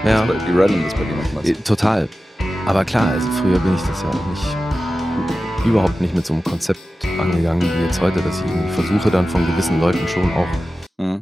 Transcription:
0.08 E1 E2 E3, kick, crash
0.40 ride
0.66 A1 A2 A3, snare, ride
0.94 E1 E2 E3, kick, ride
1.24 E1 E2, kick, ride
1.55 ride
1.82 snare, ride
2.12 ride
2.39 F#1 F#2 F#3, kick, ride
2.68 E1 E2, ride
2.97 B1 B2 B3, snare, ride
3.27 ride
3.55 E1 E2 E3, kick, ride
3.84 G1 G2 G3, kick, ride
4.12 snare, ride
4.42 D2 D3 D4, kick, ride
4.71 E1 E2 E3, kick, crash, tambourine
4.99 ride, tambourine
5.28 A1 A2 A3, snare, ride, tambourine
5.58 E1 E2 E3, kick, ride, tambourine
5.87 E1 E2, kick, ride
6.16 ride, tambourine
6.45 snare, ride, tambourine
6.74 ride, tambourine
7.03 F#1 F#2 F#3, kick, ride, tambourine
7.32 E1 E2, ride, tambourine
7.61 B1 B2 B3, snare, ride, tambourine
7.89 F#1 F#2 F#3, kick, ride, tambourine
8.18 ride
8.48 ride, tambourine
8.77 E1 E2 E3, snare, ride, tambourine
9.06 ride, tambourine
9.35 E1 E2 E3, kick, crash, tambourine
9.65 ride, tambourine
9.93 A1 A2 A3, snare, ride, tambourine
10.23 E1 E2 E3, kick, ride
10.53 E1 E2, kick, ride
10.82 ride, tambourine

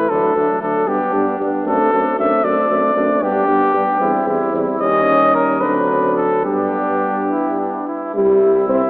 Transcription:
Already playing: B4
0.09 D2 F#3 A3 D4 A4
0.35 D2 F#3 A3 D4
0.60 D2 F#3 A3 D4 A4
0.86 G2 G3 B3 D4 G4
1.12 G2 G3 B3 D4
1.39 G2 G3 B3 D4
1.65 F#2 A3 C4 D4 A4
1.92 F#2 A3 C4 D4
2.17 F#2 A3 C4 D4 E5
2.43 F#2 A3 C4 D4 D5
2.69 F#2 A3 C4 D4
2.95 F#2 A3 C4 D4
3.21 G2 G3 B3 D4 G4
3.48 G2 G3 B3 D4
3.74 G2 G3 B3 D4
3.99 E2 G3 C4 E4
4.26 E2 G3 C4 E4
4.52 E2 G3 C4 E4
4.80 D#2 G3 C#4 D#5
5.34 A#4
5.60 D2 F#3 C4 D4 B4
6.17 A4
6.44 G2 G3 B3 D4 G4
7.30 E4
7.59 D4
7.87 E4
8.14 C2 G3 E4 E5
8.69 C4

